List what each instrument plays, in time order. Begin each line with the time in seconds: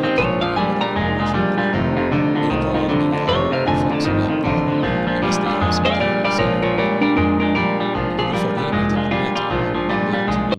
0.02 clean electric guitar D#3 C4, steel-string acoustic guitar A#3 C#4 G4, muted upright bass stroke
0.17 upright bass A#1, steel-string acoustic guitar A#2 F3 G#3 D4 F4, clean electric guitar A#2 F3 C#5
0.41 clean electric guitar A#2 F3 F5, steel-string acoustic guitar G#3 D4 F4
0.56 steel-string acoustic guitar A#2 F3 G#3 D4 F4, clean electric guitar A#2 G3 G#5
0.80 clean electric guitar A#2 G3 A#5, steel-string acoustic guitar G#3 D4 F4, muted upright bass stroke
0.95 upright bass F1, clean electric guitar A#2 G#3, steel-string acoustic guitar F3 G#3 D4 F4
1.18 clean electric guitar A#2 G#3, steel-string acoustic guitar G#3 D4 F4
1.34 steel-string acoustic guitar A#2 F3 G#3 D4 F4, clean electric guitar A#2 G3
1.57 clean electric guitar A#2 G3, steel-string acoustic guitar D4 F4, muted upright bass stroke
1.61 steel-string acoustic guitar G#3
1.73 upright bass F1, steel-string acoustic guitar F2 C3 D#3 A3 D#4 F4, clean electric guitar F2 C3
1.96 clean electric guitar F2 C3, steel-string acoustic guitar D#3 A3 D#4 F4
2.11 clean electric guitar F2 D3, steel-string acoustic guitar F2 C3 D#3 A3 D#4 F4
2.35 clean electric guitar F2 D3, steel-string acoustic guitar D#3 A3 D#4 F4, muted upright bass stroke
2.49 upright bass C2, clean electric guitar F2 D#3, steel-string acoustic guitar D#3 A3 D#4 F4
2.74 clean electric guitar F2 D#3, steel-string acoustic guitar D#3 A3 D#4 F4
2.88 steel-string acoustic guitar F2 C3 D#3 A3 D#4 F4, clean electric guitar F2 D3
3.11 clean electric guitar F2 D3, steel-string acoustic guitar D#3 A3 D#4 F4, muted upright bass stroke
3.27 upright bass F1, steel-string acoustic guitar F2 C3 D#3 A3 D#4 F4, clean electric guitar F2 C3 C#5
3.51 clean electric guitar F2 C3 F5, steel-string acoustic guitar D#3 A3 D#4 F4, muted upright bass stroke
3.65 upright bass F1, steel-string acoustic guitar F2 C3 D#3 A3 D#4 F4, clean electric guitar F2 D3 G#5
3.89 clean electric guitar F2 D3 A5, steel-string acoustic guitar D#3 A3 D#4 F4, muted upright bass stroke
4.04 upright bass G1, clean electric guitar F2 D#3, steel-string acoustic guitar D#3 A3 D#4 F4
4.29 clean electric guitar F2 D#3, steel-string acoustic guitar D#3 A3 D#4 F4, muted upright bass stroke
4.43 upright bass A1, steel-string acoustic guitar F2 C3 D#3 A3 D#4 F4, clean electric guitar F2 D3
4.67 clean electric guitar F2 D3, steel-string acoustic guitar D#3 A3 D#4 F4, muted upright bass stroke
4.82 upright bass A#1, clean electric guitar A#2 F3, steel-string acoustic guitar A#2 F3 G#3 D4 F4
5.07 clean electric guitar A#2 F3, steel-string acoustic guitar G#3 D4 F4
5.21 steel-string acoustic guitar A#2 F3 G#3 D4 F4, clean electric guitar A#2 G3
5.45 clean electric guitar A#2 G3, steel-string acoustic guitar G#3 D4 F4, muted upright bass stroke
5.60 upright bass F2, clean electric guitar A#2 G#3, steel-string acoustic guitar F3 G#3 D4 F4
5.84 clean electric guitar A#2 G#3 D5 F5, steel-string acoustic guitar G#3 D4 F4
5.99 steel-string acoustic guitar A#2 F3 G#3 D4 F4, clean electric guitar A#2 G3 D5 F5
6.23 clean electric guitar A#2 G3 D5 F5, steel-string acoustic guitar G#3 D4 F4, muted upright bass stroke
6.38 upright bass A#1, steel-string acoustic guitar A#2 F3 G#3 D4 F4, clean electric guitar A#2 F3 A#4 C#5
6.62 clean electric guitar A#2 F3 A#4 C#5, steel-string acoustic guitar G#3 D4 F4
6.78 clean electric guitar A#2 G3 A#4 C#5, steel-string acoustic guitar A#2 F3 G#3 D4 F4
7.01 clean electric guitar A#2 G3 D4 A#4, steel-string acoustic guitar G#3 D4 F4, muted upright bass stroke
7.15 upright bass F2, clean electric guitar A#2 G#3 D4 A#4, steel-string acoustic guitar F3 G#3 D4 F4
7.39 clean electric guitar A#2 G#3 D4 A#4, steel-string acoustic guitar G#3 D4 F4
7.55 steel-string acoustic guitar A#2 F3 G#3 D4 F4, clean electric guitar A#2 G3 A#4
7.79 clean electric guitar A#2 G3, steel-string acoustic guitar G#3 D4 F4, muted upright bass stroke
7.94 upright bass A#1, steel-string acoustic guitar A#2 F3 G#3 D4 F4, clean electric guitar A#2 F3
8.18 clean electric guitar A#2 F3 G#4, steel-string acoustic guitar G#3 D4 F4
8.32 steel-string acoustic guitar A#2 F3 G#3 D4 F4, clean electric guitar A#2 G3 A#4
8.56 clean electric guitar A#2 G3, steel-string acoustic guitar G#3 D4 F4, muted upright bass stroke
8.71 upright bass F1, clean electric guitar A#2 G#3, steel-string acoustic guitar F3 G#3 D4 F4
8.96 clean electric guitar A#2 G#3, steel-string acoustic guitar G#3 D4 F4
9.11 steel-string acoustic guitar A#2 F3 G#3 D4 F4, clean electric guitar A#2 G3 F4
9.34 clean electric guitar A#2 G3 F4, steel-string acoustic guitar G#3 D4 F4, muted upright bass stroke
9.49 upright bass A#1, steel-string acoustic guitar A#2 F3 G#3 D4 F4, clean electric guitar A#2 F3
9.74 clean electric guitar A#2 F3, steel-string acoustic guitar G#3 D4 F4
9.89 steel-string acoustic guitar A#2 F3 G#3 D4 F4, clean electric guitar A#2 G3
10.13 clean electric guitar A#2 G3, steel-string acoustic guitar G#3 D4 F4, muted upright bass stroke
10.27 upright bass C2, clean electric guitar A#2 G#3, steel-string acoustic guitar F3 G#3 D4 F4
10.51 steel-string acoustic guitar F4